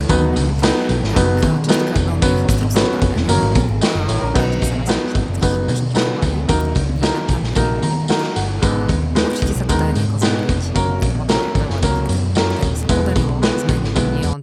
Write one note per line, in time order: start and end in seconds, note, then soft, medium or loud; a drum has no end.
0.09 0.32 D#2 loud
0.09 0.40 F#3 medium
0.09 0.40 B3 medium
0.09 0.40 D#4 medium
0.09 0.40 B4 loud
0.09 kick loud
0.09 closed hi-hat medium
0.09 tambourine loud
0.09 muted conga soft
0.09 low conga medium
0.36 0.70 C#2 loud
0.36 closed hi-hat medium
0.36 tambourine medium
0.49 high conga medium
0.62 0.93 F#3 medium
0.62 0.93 B3 medium
0.62 0.93 D#4 medium
0.62 0.93 B4 loud
0.62 snare loud
0.62 closed hi-hat medium
0.62 tambourine loud
0.62 muted conga soft
0.77 high conga medium
0.89 1.00 B1 medium
0.89 closed hi-hat medium
0.89 tambourine medium
0.89 low conga medium
1.02 1.13 G#1 medium
1.02 snare soft
1.15 1.39 F#1 loud
1.15 1.46 F#3 medium
1.15 1.46 B3 medium
1.15 1.47 D#4 medium
1.15 1.47 B4 medium
1.15 kick medium
1.15 closed hi-hat medium
1.15 tambourine medium
1.15 high conga medium
1.15 low conga medium
1.42 1.87 D#3 loud
1.42 kick medium
1.42 closed hi-hat medium
1.42 tambourine medium
1.42 high conga medium
1.68 1.99 F#3 medium
1.68 1.99 B3 medium
1.68 2.00 D#4 medium
1.68 2.00 B4 medium
1.68 snare loud
1.68 closed hi-hat medium
1.68 tambourine loud
1.68 muted conga soft
1.68 high conga medium
1.94 2.18 F1 medium
1.94 kick loud
1.94 closed hi-hat medium
1.94 tambourine medium
1.94 muted conga soft
2.21 2.45 F#1 loud
2.21 2.52 F#3 medium
2.21 2.53 B3 medium
2.21 2.53 C#4 medium
2.21 2.53 B4 loud
2.21 kick loud
2.21 closed hi-hat loud
2.21 tambourine loud
2.21 muted conga soft
2.21 low conga medium
2.36 high conga soft
2.48 2.82 G#1 medium
2.48 kick medium
2.48 closed hi-hat medium
2.48 tambourine medium
2.62 high conga medium
2.74 3.05 F#3 medium
2.74 3.06 B3 medium
2.74 3.06 C#4 medium
2.74 3.06 B4 loud
2.74 snare loud
2.74 closed hi-hat medium
2.74 tambourine medium
2.90 high conga medium
3.01 3.13 F#1 medium
3.01 kick loud
3.01 closed hi-hat medium
3.01 tambourine medium
3.01 muted conga soft
3.01 low conga medium
3.16 3.27 E1 medium
3.16 snare soft
3.28 3.40 F#1 loud
3.28 3.59 F#3 medium
3.28 3.59 A#3 medium
3.28 3.60 C#4 medium
3.28 3.60 A#4 medium
3.28 closed hi-hat medium
3.28 tambourine loud
3.28 high conga medium
3.28 low conga medium
3.42 3.53 G#1 medium
3.55 3.67 A#1 medium
3.55 kick medium
3.55 closed hi-hat medium
3.55 tambourine medium
3.55 high conga medium
3.68 3.80 G#1 medium
3.81 4.08 F#4 medium
3.81 4.07 D#5 medium
3.81 snare medium
3.81 closed hi-hat medium
3.81 tambourine medium
3.81 high conga medium
3.95 4.06 F#1 medium
4.08 4.20 A1 medium
4.08 4.21 E4 medium
4.08 4.21 C#5 medium
4.08 closed hi-hat medium
4.08 tambourine medium
4.08 muted conga soft
4.21 4.33 A#1 medium
4.21 4.47 C#4 medium
4.21 4.47 A#4 medium
4.34 4.58 B1 loud
4.34 4.65 F#3 medium
4.34 4.65 B3 medium
4.34 4.66 D#4 medium
4.34 4.66 B4 medium
4.34 kick loud
4.34 crash medium
4.34 tambourine medium
4.34 low conga medium
4.50 high conga soft
4.62 4.96 A#1 medium
4.62 kick medium
4.62 closed hi-hat medium
4.62 tambourine medium
4.62 muted conga soft
4.76 high conga medium
4.87 5.19 F#3 medium
4.87 5.19 B3 medium
4.87 5.19 D#4 medium
4.87 5.19 B4 medium
4.87 snare loud
4.87 closed hi-hat medium
4.87 tambourine loud
4.87 muted conga soft
5.04 high conga medium
5.15 5.27 G#1 medium
5.15 kick loud
5.15 closed hi-hat medium
5.15 tambourine soft
5.15 muted conga soft
5.15 low conga medium
5.28 5.39 F#1 medium
5.41 5.65 F#1 medium
5.41 5.72 F#3 medium
5.41 5.73 B3 medium
5.41 5.73 D#4 medium
5.41 5.73 B4 medium
5.41 kick medium
5.41 closed hi-hat medium
5.41 tambourine medium
5.41 high conga medium
5.41 low conga medium
5.68 6.13 B2 medium
5.68 closed hi-hat medium
5.68 tambourine medium
5.68 muted conga soft
5.68 high conga medium
5.94 6.25 F#3 medium
5.94 6.26 B3 medium
5.94 6.26 D#4 medium
5.94 6.26 B4 medium
5.94 snare medium
5.94 closed hi-hat medium
5.94 tambourine medium
5.94 muted conga soft
5.94 high conga medium
6.22 6.45 D2 medium
6.22 kick medium
6.22 closed hi-hat medium
6.22 tambourine medium
6.22 muted conga soft
6.48 6.71 D#2 medium
6.48 6.79 F#3 medium
6.48 6.79 A#3 medium
6.48 6.80 D#4 medium
6.48 6.80 A#4 medium
6.48 kick loud
6.48 closed hi-hat medium
6.48 tambourine medium
6.48 muted conga soft
6.48 low conga medium
6.63 high conga soft
6.75 7.09 C#2 medium
6.75 kick medium
6.75 closed hi-hat medium
6.75 tambourine medium
6.75 muted conga soft
6.89 high conga medium
7.01 7.32 F#3 medium
7.01 7.33 A#3 medium
7.01 7.33 D#4 medium
7.01 7.33 A#4 medium
7.01 snare loud
7.01 closed hi-hat medium
7.01 tambourine medium
7.17 high conga medium
7.28 7.40 B1 medium
7.28 kick medium
7.28 closed hi-hat medium
7.28 tambourine soft
7.28 muted conga soft
7.28 low conga medium
7.42 7.53 A#1 medium
7.42 snare soft
7.55 7.78 A#1 medium
7.55 7.86 F#3 medium
7.55 7.86 A#3 medium
7.55 7.87 D#4 medium
7.55 7.87 A#4 medium
7.55 kick medium
7.55 closed hi-hat medium
7.55 tambourine medium
7.55 high conga medium
7.55 low conga medium
7.82 8.27 D#3 medium
7.82 8.07 A#5 medium
7.82 closed hi-hat medium
7.82 tambourine medium
7.82 muted conga soft
7.82 high conga medium
8.08 8.40 F#3 medium
8.08 8.40 A#3 medium
8.08 8.40 D#4 medium
8.08 8.40 A#4 medium
8.08 8.34 F#5 medium
8.08 snare medium
8.08 closed hi-hat medium
8.08 tambourine medium
8.08 muted conga soft
8.08 high conga medium
8.23 snare soft
8.36 8.58 G1 medium
8.36 8.61 F#5 medium
8.36 closed hi-hat medium
8.36 tambourine medium
8.62 8.85 G#1 medium
8.62 8.93 G#3 medium
8.62 8.93 B3 medium
8.62 8.93 D#4 medium
8.62 8.93 B4 medium
8.62 kick loud
8.62 closed hi-hat medium
8.62 tambourine medium
8.62 muted conga soft
8.62 low conga medium
8.76 high conga soft
8.88 9.23 D#2 medium
8.88 kick medium
8.88 closed hi-hat medium
8.88 tambourine medium
8.88 muted conga soft
9.02 high conga medium
9.15 9.46 G#3 medium
9.15 9.46 B3 medium
9.15 9.46 D#4 medium
9.15 9.47 B4 medium
9.15 snare loud
9.15 closed hi-hat medium
9.15 tambourine loud
9.15 muted conga soft
9.30 high conga medium
9.42 9.54 C#2 medium
9.42 kick loud
9.42 closed hi-hat medium
9.42 tambourine soft
9.42 muted conga soft
9.42 low conga medium
9.55 9.67 B1 medium
9.69 9.92 D#2 medium
9.69 9.99 G#3 medium
9.69 10.00 B3 medium
9.69 10.00 D#4 medium
9.69 10.00 A#4 medium
9.69 kick medium
9.69 closed hi-hat medium
9.69 tambourine medium
9.69 muted conga soft
9.69 high conga medium
9.69 low conga medium
9.95 10.40 G#2 medium
9.95 closed hi-hat medium
9.95 tambourine medium
9.95 muted conga soft
9.95 high conga medium
10.21 10.52 G#3 medium
10.21 10.53 B3 medium
10.21 10.53 D#4 medium
10.21 10.53 B4 medium
10.21 snare medium
10.21 closed hi-hat medium
10.21 tambourine medium
10.21 muted conga soft
10.21 high conga medium
10.49 10.71 F1 medium
10.49 kick medium
10.49 closed hi-hat medium
10.49 tambourine medium
10.74 10.98 F#1 loud
10.74 11.06 F#3 medium
10.74 11.06 A#3 medium
10.74 11.06 C#4 medium
10.74 11.07 A#4 loud
10.74 kick loud
10.74 closed hi-hat medium
10.74 tambourine medium
10.90 high conga soft
11.02 11.36 A#1 medium
11.02 kick medium
11.02 closed hi-hat medium
11.02 tambourine medium
11.15 high conga medium
11.28 11.59 F#3 medium
11.28 11.59 A#3 medium
11.28 11.60 C#4 medium
11.28 11.60 A#4 medium
11.28 snare loud
11.28 closed hi-hat medium
11.28 tambourine medium
11.28 muted conga soft
11.43 high conga medium
11.55 11.67 G#1 medium
11.55 kick loud
11.55 closed hi-hat medium
11.55 tambourine soft
11.55 muted conga soft
11.55 low conga medium
11.69 11.80 F#1 medium
11.69 snare soft
11.83 12.05 C#2 medium
11.83 12.13 F#3 medium
11.83 12.13 A#3 medium
11.83 12.13 C#4 medium
11.83 12.14 A#4 medium
11.83 kick medium
11.83 closed hi-hat medium
11.83 tambourine medium
11.83 muted conga soft
11.83 high conga medium
11.83 low conga medium
12.09 12.54 F#2 medium
12.09 closed hi-hat medium
12.09 tambourine soft
12.09 muted conga soft
12.09 high conga medium
12.35 12.66 F#3 medium
12.35 12.67 A#3 medium
12.35 12.67 C#4 medium
12.35 12.67 A#4 medium
12.35 snare medium
12.35 closed hi-hat medium
12.35 tambourine medium
12.35 high conga medium
12.50 snare soft
12.61 12.85 D#1 medium
12.61 kick loud
12.61 closed hi-hat medium
12.61 tambourine medium
12.61 muted conga soft
12.89 13.11 E1 loud
12.89 13.20 G#3 medium
12.89 13.20 B3 medium
12.89 13.20 E4 medium
12.89 13.20 B4 medium
12.89 kick loud
12.89 closed hi-hat medium
12.89 tambourine medium
12.89 muted conga soft
12.89 low conga medium
13.04 high conga soft
13.15 13.49 B1 medium
13.15 kick medium
13.15 closed hi-hat medium
13.15 tambourine medium
13.29 high conga medium
13.42 13.73 G#3 medium
13.42 13.73 B3 medium
13.42 13.73 E4 medium
13.42 13.73 B4 medium
13.42 snare loud
13.42 closed hi-hat medium
13.42 tambourine loud
13.42 muted conga soft
13.57 high conga medium
13.69 13.80 A#1 medium
13.69 kick loud
13.69 closed hi-hat medium
13.69 tambourine medium
13.69 low conga medium
13.82 13.94 G#1 medium
13.82 snare soft
13.95 14.18 B1 medium
13.95 14.26 G#3 medium
13.95 14.26 B3 medium
13.95 14.26 E4 medium
13.95 14.27 B4 medium
13.95 kick medium
13.95 closed hi-hat medium
13.95 tambourine medium
13.95 high conga medium
13.95 low conga medium
14.22 14.33 E2 medium
14.22 closed hi-hat medium
14.22 tambourine medium
14.22 muted conga soft
14.22 high conga medium